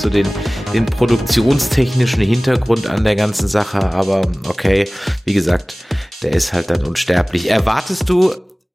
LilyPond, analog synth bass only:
\new Staff \with { instrumentName = "Analog synth bass" } { \clef bass \time 4/4 \key gis \minor \tempo 4 = 143 r16 gis,,16 gis,,16 gis,,16 r16 gis,,16 gis,16 gis,,16 r16 gis,,16 gis,,16 gis,,16 r16 fis,,16 b,,16 b,,16 | r1 | r1 | r1 |
r1 | }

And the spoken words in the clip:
so den, den produktionstechnischen Hintergrund an der ganzen Sache, aber okay, wie gesagt, der ist halt dann unsterblich. Erwartest du